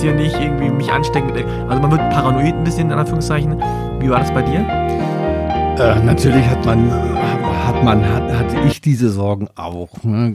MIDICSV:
0, 0, Header, 1, 5, 480
1, 0, Start_track
1, 0, Key_signature, -3, "major"
1, 0, Tempo, 546946
1, 1750, Time_signature, 4, 2, 24, 8
1, 7658, End_track
2, 0, Start_track
2, 0, Title_t, "Grand piano"
2, 0, Program_c, 0, 0
2, 0, Note_on_c, 0, 53, 47
2, 0, Note_on_c, 0, 58, 51
2, 0, Note_on_c, 0, 62, 60
2, 13, Control_c, 0, 64, 127
2, 71, Note_on_c, 0, 74, 80
2, 72, Note_off_c, 0, 62, 0
2, 72, Note_on_c, 0, 62, 58
2, 142, Note_off_c, 0, 53, 0
2, 145, Note_off_c, 0, 58, 0
2, 294, Note_off_c, 0, 62, 0
2, 297, Note_on_c, 0, 77, 83
2, 303, Note_on_c, 0, 65, 68
2, 317, Note_off_c, 0, 74, 0
2, 537, Note_on_c, 0, 53, 44
2, 539, Note_on_c, 0, 58, 42
2, 544, Note_on_c, 0, 62, 47
2, 753, Note_off_c, 0, 65, 0
2, 759, Note_off_c, 0, 53, 0
2, 760, Note_off_c, 0, 58, 0
2, 763, Note_off_c, 0, 62, 0
2, 772, Note_on_c, 0, 82, 92
2, 783, Note_on_c, 0, 70, 71
2, 798, Note_off_c, 0, 77, 0
2, 828, Note_off_c, 0, 82, 0
2, 838, Note_off_c, 0, 70, 0
2, 1017, Note_on_c, 0, 80, 91
2, 1028, Note_on_c, 0, 68, 72
2, 1475, Note_off_c, 0, 68, 0
2, 1503, Note_on_c, 0, 79, 83
2, 1518, Note_off_c, 0, 80, 0
2, 1521, Note_on_c, 0, 67, 65
2, 1558, Note_off_c, 0, 79, 0
2, 1574, Note_off_c, 0, 67, 0
2, 1739, Note_on_c, 0, 77, 86
2, 1748, Note_on_c, 0, 53, 52
2, 1749, Note_on_c, 0, 58, 46
2, 1754, Note_on_c, 0, 62, 55
2, 1754, Note_on_c, 0, 65, 72
2, 1973, Note_off_c, 0, 77, 0
2, 1975, Note_off_c, 0, 65, 0
2, 1986, Note_on_c, 0, 77, 76
2, 2005, Note_on_c, 0, 65, 56
2, 2434, Note_off_c, 0, 77, 0
2, 2445, Note_off_c, 0, 65, 0
2, 3173, Note_on_c, 0, 80, 84
2, 3197, Note_on_c, 0, 68, 60
2, 3628, Note_off_c, 0, 80, 0
2, 3634, Note_off_c, 0, 53, 0
2, 3635, Note_off_c, 0, 58, 0
2, 3637, Note_off_c, 0, 62, 0
2, 3640, Note_off_c, 0, 68, 0
2, 3650, Note_on_c, 0, 79, 91
2, 3677, Note_on_c, 0, 67, 62
2, 3680, Control_c, 0, 64, 0
2, 3839, Control_c, 0, 64, 127
2, 4106, Note_off_c, 0, 79, 0
2, 4116, Note_on_c, 0, 77, 83
2, 4120, Note_off_c, 0, 67, 0
2, 4149, Note_on_c, 0, 65, 62
2, 4376, Note_on_c, 0, 53, 46
2, 4380, Note_on_c, 0, 55, 49
2, 4387, Note_on_c, 0, 63, 58
2, 4589, Note_on_c, 0, 75, 74
2, 4596, Note_off_c, 0, 65, 0
2, 4613, Note_off_c, 0, 63, 0
2, 4626, Note_on_c, 0, 63, 57
2, 4628, Note_off_c, 0, 77, 0
2, 4648, Note_off_c, 0, 75, 0
2, 4680, Note_off_c, 0, 63, 0
2, 4702, Note_off_c, 0, 53, 0
2, 4704, Note_off_c, 0, 55, 0
2, 4824, Note_on_c, 0, 79, 102
2, 4862, Note_on_c, 0, 67, 67
2, 5546, Note_on_c, 0, 77, 93
2, 5551, Note_off_c, 0, 67, 0
2, 5577, Note_on_c, 0, 53, 49
2, 5583, Note_on_c, 0, 55, 50
2, 5584, Note_on_c, 0, 65, 76
2, 5585, Note_on_c, 0, 63, 51
2, 5589, Note_off_c, 0, 79, 0
2, 6268, Note_off_c, 0, 53, 0
2, 6271, Note_off_c, 0, 55, 0
2, 6272, Note_off_c, 0, 63, 0
2, 6272, Note_off_c, 0, 65, 0
2, 6281, Note_on_c, 0, 79, 86
2, 6310, Note_off_c, 0, 77, 0
2, 6315, Note_on_c, 0, 67, 68
2, 6517, Note_off_c, 0, 79, 0
2, 6527, Note_on_c, 0, 82, 90
2, 6535, Note_off_c, 0, 67, 0
2, 6545, Note_on_c, 0, 53, 41
2, 6552, Note_on_c, 0, 55, 43
2, 6555, Note_on_c, 0, 63, 50
2, 6559, Note_on_c, 0, 70, 63
2, 6763, Note_off_c, 0, 53, 0
2, 6767, Note_off_c, 0, 55, 0
2, 6768, Note_off_c, 0, 63, 0
2, 7222, Note_off_c, 0, 82, 0
2, 7239, Note_off_c, 0, 70, 0
2, 7504, Note_on_c, 0, 53, 52
2, 7510, Note_on_c, 0, 58, 47
2, 7515, Note_on_c, 0, 62, 61
2, 7519, Control_c, 0, 64, 0
2, 7658, Note_off_c, 0, 53, 0
2, 7658, Note_off_c, 0, 58, 0
2, 7658, Note_off_c, 0, 62, 0
2, 7658, End_track
3, 0, Start_track
3, 0, Title_t, "Clean electric guitar"
3, 0, Program_c, 1, 27
3, 3660, Note_on_c, 1, 51, 75
3, 3665, Note_on_c, 1, 53, 83
3, 3674, Note_on_c, 1, 58, 98
3, 3676, Note_on_c, 1, 65, 88
3, 3679, Note_on_c, 1, 67, 87
3, 4011, Note_off_c, 1, 67, 0
3, 4021, Note_on_c, 1, 67, 58
3, 4025, Note_off_c, 1, 51, 0
3, 4028, Note_off_c, 1, 53, 0
3, 4030, Note_off_c, 1, 65, 0
3, 4032, Note_off_c, 1, 58, 0
3, 4040, Note_on_c, 1, 65, 52
3, 4055, Note_on_c, 1, 58, 42
3, 4383, Note_off_c, 1, 58, 0
3, 4383, Note_on_c, 1, 53, 60
3, 4386, Note_off_c, 1, 67, 0
3, 4393, Note_off_c, 1, 65, 0
3, 4394, Note_on_c, 1, 58, 56
3, 4404, Note_on_c, 1, 65, 55
3, 4414, Note_on_c, 1, 67, 57
3, 4853, Note_off_c, 1, 53, 0
3, 4856, Note_on_c, 1, 53, 55
3, 4865, Note_off_c, 1, 58, 0
3, 4869, Note_on_c, 1, 58, 65
3, 4872, Note_off_c, 1, 65, 0
3, 4874, Note_off_c, 1, 67, 0
3, 4876, Note_on_c, 1, 65, 68
3, 4884, Note_on_c, 1, 67, 66
3, 5091, Note_off_c, 1, 53, 0
3, 5101, Note_off_c, 1, 58, 0
3, 5102, Note_on_c, 1, 53, 57
3, 5112, Note_on_c, 1, 58, 63
3, 5113, Note_off_c, 1, 65, 0
3, 5117, Note_off_c, 1, 67, 0
3, 5122, Note_on_c, 1, 65, 60
3, 5133, Note_on_c, 1, 67, 72
3, 5449, Note_off_c, 1, 67, 0
3, 5460, Note_on_c, 1, 67, 52
3, 5466, Note_off_c, 1, 53, 0
3, 5469, Note_off_c, 1, 65, 0
3, 5471, Note_off_c, 1, 58, 0
3, 5480, Note_on_c, 1, 65, 52
3, 5489, Note_on_c, 1, 58, 47
3, 5583, Note_on_c, 1, 51, 75
3, 5584, Note_off_c, 1, 58, 0
3, 5585, Note_off_c, 1, 67, 0
3, 5588, Note_off_c, 1, 65, 0
3, 5591, Note_on_c, 1, 53, 90
3, 5595, Note_on_c, 1, 58, 92
3, 5598, Note_on_c, 1, 65, 102
3, 5604, Note_on_c, 1, 67, 94
3, 5942, Note_off_c, 1, 67, 0
3, 5947, Note_off_c, 1, 51, 0
3, 5950, Note_off_c, 1, 53, 0
3, 5952, Note_off_c, 1, 58, 0
3, 5953, Note_on_c, 1, 67, 59
3, 5954, Note_off_c, 1, 65, 0
3, 5970, Note_on_c, 1, 65, 54
3, 5980, Note_on_c, 1, 58, 46
3, 6311, Note_off_c, 1, 67, 0
3, 6316, Note_off_c, 1, 58, 0
3, 6316, Note_on_c, 1, 53, 70
3, 6320, Note_off_c, 1, 65, 0
3, 6326, Note_on_c, 1, 58, 66
3, 6337, Note_on_c, 1, 65, 65
3, 6347, Note_on_c, 1, 67, 76
3, 6785, Note_off_c, 1, 53, 0
3, 6789, Note_on_c, 1, 53, 62
3, 6799, Note_off_c, 1, 58, 0
3, 6802, Note_on_c, 1, 58, 64
3, 6807, Note_off_c, 1, 65, 0
3, 6808, Note_off_c, 1, 67, 0
3, 6811, Note_on_c, 1, 65, 71
3, 6818, Note_on_c, 1, 67, 71
3, 7016, Note_off_c, 1, 53, 0
3, 7027, Note_on_c, 1, 53, 61
3, 7028, Note_off_c, 1, 58, 0
3, 7032, Note_off_c, 1, 65, 0
3, 7038, Note_on_c, 1, 58, 57
3, 7041, Note_off_c, 1, 67, 0
3, 7043, Note_on_c, 1, 65, 71
3, 7051, Note_on_c, 1, 67, 64
3, 7374, Note_off_c, 1, 67, 0
3, 7385, Note_on_c, 1, 67, 57
3, 7388, Note_off_c, 1, 53, 0
3, 7389, Note_off_c, 1, 65, 0
3, 7394, Note_off_c, 1, 58, 0
3, 7400, Note_on_c, 1, 65, 50
3, 7414, Note_on_c, 1, 58, 52
3, 7506, Note_on_c, 1, 46, 88
3, 7507, Note_off_c, 1, 67, 0
3, 7509, Note_off_c, 1, 58, 0
3, 7512, Note_on_c, 1, 50, 91
3, 7514, Note_off_c, 1, 65, 0
3, 7516, Note_on_c, 1, 53, 88
3, 7520, Note_on_c, 1, 58, 97
3, 7523, Note_on_c, 1, 62, 99
3, 7528, Note_on_c, 1, 70, 99
3, 7658, Note_off_c, 1, 46, 0
3, 7658, Note_off_c, 1, 50, 0
3, 7658, Note_off_c, 1, 53, 0
3, 7658, Note_off_c, 1, 58, 0
3, 7658, Note_off_c, 1, 62, 0
3, 7658, Note_off_c, 1, 70, 0
3, 7658, End_track
4, 0, Start_track
4, 0, Title_t, "Tonewheel organ"
4, 0, Program_c, 2, 16
4, 0, Note_on_c, 2, 50, 65
4, 0, Note_on_c, 2, 53, 59
4, 0, Note_on_c, 2, 58, 54
4, 0, Note_on_c, 2, 65, 66
4, 3633, Note_off_c, 2, 58, 0
4, 3634, Note_off_c, 2, 65, 0
4, 3635, Note_off_c, 2, 50, 0
4, 3636, Note_off_c, 2, 53, 0
4, 3680, Note_on_c, 2, 58, 54
4, 3683, Note_on_c, 2, 55, 60
4, 3683, Note_on_c, 2, 65, 70
4, 3685, Note_on_c, 2, 51, 58
4, 7480, Note_off_c, 2, 55, 0
4, 7481, Note_off_c, 2, 51, 0
4, 7503, Note_on_c, 2, 50, 63
4, 7506, Note_on_c, 2, 53, 62
4, 7658, Note_off_c, 2, 50, 0
4, 7658, Note_off_c, 2, 53, 0
4, 7658, Note_off_c, 2, 58, 0
4, 7658, Note_off_c, 2, 65, 0
4, 7658, End_track
5, 0, Start_track
5, 0, Title_t, "Fingered electric bass"
5, 0, Program_c, 3, 33
5, 73, Note_on_c, 3, 34, 98
5, 268, Note_off_c, 3, 34, 0
5, 310, Note_on_c, 3, 34, 97
5, 507, Note_off_c, 3, 34, 0
5, 557, Note_on_c, 3, 46, 90
5, 751, Note_off_c, 3, 46, 0
5, 799, Note_on_c, 3, 34, 95
5, 992, Note_off_c, 3, 34, 0
5, 1032, Note_on_c, 3, 34, 86
5, 1228, Note_off_c, 3, 34, 0
5, 1273, Note_on_c, 3, 34, 85
5, 1468, Note_off_c, 3, 34, 0
5, 1511, Note_on_c, 3, 34, 90
5, 1707, Note_off_c, 3, 34, 0
5, 1753, Note_on_c, 3, 34, 86
5, 1948, Note_off_c, 3, 34, 0
5, 1995, Note_on_c, 3, 34, 83
5, 2190, Note_off_c, 3, 34, 0
5, 2236, Note_on_c, 3, 34, 96
5, 2430, Note_off_c, 3, 34, 0
5, 2466, Note_on_c, 3, 46, 79
5, 2664, Note_off_c, 3, 46, 0
5, 2704, Note_on_c, 3, 34, 90
5, 2903, Note_off_c, 3, 34, 0
5, 2949, Note_on_c, 3, 34, 102
5, 3147, Note_off_c, 3, 34, 0
5, 3195, Note_on_c, 3, 34, 89
5, 3390, Note_off_c, 3, 34, 0
5, 3434, Note_on_c, 3, 34, 92
5, 3629, Note_off_c, 3, 34, 0
5, 3668, Note_on_c, 3, 39, 84
5, 3866, Note_off_c, 3, 39, 0
5, 3905, Note_on_c, 3, 39, 84
5, 4104, Note_off_c, 3, 39, 0
5, 4149, Note_on_c, 3, 39, 104
5, 4346, Note_off_c, 3, 39, 0
5, 4390, Note_on_c, 3, 51, 84
5, 4587, Note_off_c, 3, 51, 0
5, 4624, Note_on_c, 3, 39, 88
5, 4823, Note_off_c, 3, 39, 0
5, 4871, Note_on_c, 3, 39, 94
5, 5067, Note_off_c, 3, 39, 0
5, 5107, Note_on_c, 3, 39, 91
5, 5305, Note_off_c, 3, 39, 0
5, 5342, Note_on_c, 3, 39, 91
5, 5542, Note_off_c, 3, 39, 0
5, 5584, Note_on_c, 3, 39, 101
5, 5783, Note_off_c, 3, 39, 0
5, 5829, Note_on_c, 3, 39, 101
5, 6026, Note_off_c, 3, 39, 0
5, 6065, Note_on_c, 3, 39, 98
5, 6263, Note_off_c, 3, 39, 0
5, 6309, Note_on_c, 3, 51, 93
5, 6506, Note_off_c, 3, 51, 0
5, 6549, Note_on_c, 3, 39, 89
5, 6746, Note_off_c, 3, 39, 0
5, 6784, Note_on_c, 3, 39, 92
5, 6983, Note_off_c, 3, 39, 0
5, 7026, Note_on_c, 3, 39, 95
5, 7224, Note_off_c, 3, 39, 0
5, 7268, Note_on_c, 3, 39, 78
5, 7465, Note_off_c, 3, 39, 0
5, 7506, Note_on_c, 3, 34, 93
5, 7658, Note_off_c, 3, 34, 0
5, 7658, End_track
0, 0, End_of_file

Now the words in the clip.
hier nicht irgendwie mich anstecken. Mit, also man wird paranoid ein bisschen, in Anführungszeichen. Wie war das bei dir? Äh, natürlich hat man, hat man, hat, hatte ich diese Sorgen auch, ne?